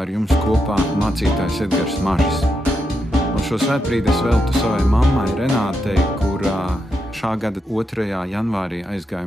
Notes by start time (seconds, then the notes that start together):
0.30 D#2 A#3 D4 D#4 G4, kick, snare, closed hi-hat, tambourine, muted conga
0.53 A#1 A#3 D4 D#4 G4, kick, closed hi-hat, tambourine, muted conga
0.77 D#3 A#3 D4 D#4 G4, snare, clap, closed hi-hat, tambourine, high conga
1.01 A#1, closed hi-hat, tambourine
1.13 low conga
1.24 D2 A#3 D4 D#4 E4, kick, snare, closed hi-hat, tambourine, muted conga
1.31 F4
1.48 D#2, closed hi-hat, tambourine, muted conga
1.71 A#3 D4 D#4 G4, snare, clap, closed hi-hat, tambourine, high conga
1.95 G2, closed hi-hat, tambourine, high conga
2.08 E2, high conga
2.18 D#2 A#3 D4 D#4 G4, kick, snare, closed hi-hat, tambourine, muted conga
2.42 D#2 A#3 D4 D#4 G4, kick, closed hi-hat, tambourine, muted conga
2.65 D#3 A#3 D4 D#4 G4, snare, clap, closed hi-hat, tambourine, high conga
2.90 A#1, closed hi-hat, tambourine
3.02 low conga
3.12 A#1 A#3 D4 D#4 G4, kick, snare, closed hi-hat, tambourine, muted conga
3.36 D#3, closed hi-hat, tambourine, muted conga, low conga
3.60 D#5, snare, clap, closed hi-hat, tambourine, high conga
3.83 D#2 A#4, snare, closed hi-hat, tambourine, high conga
3.96 F#2, high conga
4.06 F2 C4 D#4 F4 G#4, kick, snare, closed hi-hat, tambourine, muted conga
4.30 C2 C4 D#4 F4 A#4, kick, closed hi-hat, tambourine, muted conga
4.54 F3 C4 D#4 F4 G4, snare, clap, closed hi-hat, tambourine, high conga
4.62 G#4
4.79 C2, closed hi-hat, tambourine
4.91 low conga
5.01 D#2 C4 D#4 F4 G#4, kick, snare, closed hi-hat, tambourine, muted conga
5.25 F2 D#5, closed hi-hat, muted conga
5.49 F5, snare, clap, closed hi-hat, tambourine, high conga
5.73 G#2 C5, snare, closed hi-hat, tambourine, high conga
5.85 E2, high conga
5.96 D#2 A#3 D4 D#4 G4, kick, snare, closed hi-hat, tambourine, muted conga
6.20 D#2 A#3 D4 D#4 A#4, kick, closed hi-hat, tambourine, muted conga
6.43 D#3 A#3 D4 D#4 F4, snare, clap, closed hi-hat, tambourine, high conga
6.51 G4
6.68 A#1, kick, closed hi-hat, tambourine
6.79 low conga
6.91 A#1 A#3 D4 D#4 G4, kick, snare, closed hi-hat, tambourine, muted conga
7.15 D#3, closed hi-hat, tambourine, muted conga, low conga
7.38 A#3 D4 D#4 G4, snare, clap, closed hi-hat, tambourine, high conga
7.62 D#2, closed hi-hat, tambourine, high conga
7.75 E2, high conga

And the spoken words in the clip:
ar jums kopā mācītājs Edgars Mažis. Un šo svētbrīdi es veltu savai mammai Renātei, kurā šā gada 2. janvārī aizgāja